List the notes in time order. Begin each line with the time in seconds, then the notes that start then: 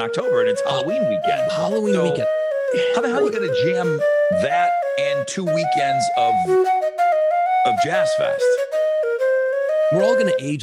Already playing: A#4
0.22 B4
0.56 C#5
0.88 D#5
1.23 F5
1.37 D#5
1.71 C#5
1.86 B4
2.18 D#5
2.51 C#5
2.68 B4 C5
3.00 A#4
3.17 G#4
3.32 A#4
3.48 C5
3.53 B4
3.83 A#4
4.00 D5
4.33 D#5
4.49 F5
4.82 C#5
5.47 D#5
5.64 F#5
5.79 F5
6.14 F#5
6.47 F#4
6.65 F#5
6.82 D#5
6.98 F5
7.12 D#5
7.31 F5
7.46 F#5
7.77 F5
7.93 D#5
8.24 C#5
8.40 B4
8.58 C#5
8.72 D#5
9.03 A#4
9.20 C5
9.53 C#5
9.69 D#5
10.00 C5